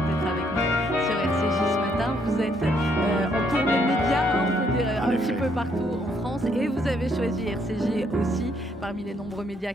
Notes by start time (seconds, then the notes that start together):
Already playing: D#2 D#3 A#3 D#4 F#4 C#5
0.21 C#4 D#4 F#4
0.55 A#1 D#4 A#4 C#5 F5
0.89 C#4 D#4 F#4 A#4 D#5
1.23 F2 C4 G4 G#4 D5
1.58 G#3 D#4 F4 G4
1.93 A#1
2.27 G#3 A#3 D4
2.61 D#2 D#3 F#3 C#4 F4 A#4
2.96 F#3 G#3 C#4 D#4 F4
3.31 A#1 A#3 F4 F#4 C#5
3.54 C#4 F#4 A#4 D#5
3.65 F#3 G#3 C#4 D#4 F4 F#4 A#4 F5
3.87 C#4 A#4 F5 F#5
3.99 A#1
4.33 F#3 G#3 C#4 D#4 F4
4.68 C2
5.02 G#3 A#3 C4 E4
5.38 F2
5.72 F3 G#3 D#4
6.07 A#1
6.42 G#3 A#3 B3 D4
6.76 D#2
7.11 F#3 C#4 D#4 F4
7.46 A#1
7.80 G#3 A#3 B3 D4
8.13 D#2 D#3 F#3 C#4 F4